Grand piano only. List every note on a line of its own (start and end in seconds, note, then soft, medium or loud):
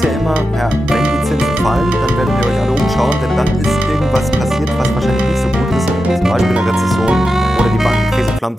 0.03 0.31 E3 medium
0.03 0.31 E4 medium
0.03 0.32 E5 medium
0.37 0.51 G3 medium
0.37 0.51 G4 medium
0.37 0.51 A4 medium
0.53 0.82 E3 medium
0.53 0.82 E4 medium
0.53 0.82 E5 medium
0.89 1.17 F3 medium
0.89 1.17 F4 medium
0.89 1.18 F5 medium
1.23 1.51 A3 medium
1.23 1.52 A4 medium
1.23 1.52 C5 medium
1.58 1.86 F3 medium
1.58 1.86 F4 medium
1.58 1.86 F5 medium
1.93 2.21 A3 medium
1.93 2.21 A4 medium
1.93 2.21 C5 medium
2.27 2.41 G3 medium
2.27 2.41 G4 medium
2.27 2.42 G5 medium
2.44 2.72 G3 medium
2.44 2.72 G4 medium
2.44 2.72 G5 medium
2.79 3.07 G3 medium
2.79 3.07 G4 medium
2.79 3.07 G5 medium
3.12 3.26 A3 medium
3.12 3.27 A4 medium
3.12 3.27 C5 medium
3.29 3.58 F#3 medium
3.29 3.58 F#4 medium
3.29 3.58 F#5 medium
3.64 3.92 G3 medium
3.64 3.92 G4 medium
3.64 3.93 G5 medium
3.99 4.27 A#3 medium
3.99 4.27 A#4 medium
3.99 4.28 D5 medium
4.32 4.61 G3 medium
4.32 4.61 G4 medium
4.32 4.61 G5 medium
4.67 4.95 A#3 medium
4.67 4.96 A#4 medium
4.67 4.95 D5 medium
5.01 5.16 G3 medium
5.01 5.16 G4 medium
5.01 5.16 G5 medium
5.19 5.47 G3 medium
5.19 5.47 G4 medium
5.19 5.47 G5 medium
5.54 5.82 G3 medium
5.54 5.82 G4 medium
5.54 5.82 G5 medium
5.88 6.02 A3 medium
5.88 6.02 A4 medium
5.88 6.02 C5 medium
6.06 6.33 F3 medium
6.06 6.34 F4 medium
6.06 6.34 F5 medium
6.39 6.53 F#3 medium
6.39 6.54 F#4 medium
6.39 6.54 F#5 medium
6.74 7.02 A#3 medium
6.74 7.02 A#4 medium
6.74 7.02 C#5 medium
7.08 7.36 F#3 medium
7.08 7.36 F#4 medium
7.08 7.36 F#5 medium
7.41 7.56 A#3 medium
7.41 7.56 A#4 medium
7.41 7.56 C#5 medium
7.58 7.87 F#3 medium
7.58 7.87 F#4 medium
7.58 7.87 F#5 medium
7.92 8.21 G3 medium
7.92 8.21 G4 medium
7.92 8.21 G5 medium
8.27 8.39 C4 medium
8.27 8.39 C5 medium
8.27 8.39 D#5 medium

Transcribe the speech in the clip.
ja immer, ja, wenn die Zinsen fallen, dann werdet ihr euch alle umschauen, denn dann ist irgendwas passiert, was wahrscheinlich nicht so gut ist. Zum Beispiel eine Rezession oder die Bankenkrise flammt